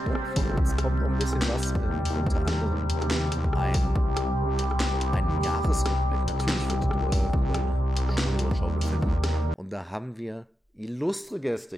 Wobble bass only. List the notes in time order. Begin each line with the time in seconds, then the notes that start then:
0.36 G1
0.58 C2
1.84 D#2
2.27 D#2
3.53 C2
3.96 C2
5.22 D#2
5.65 C2
6.28 C2
6.91 C2
7.34 C2
8.60 D#2
9.02 D#2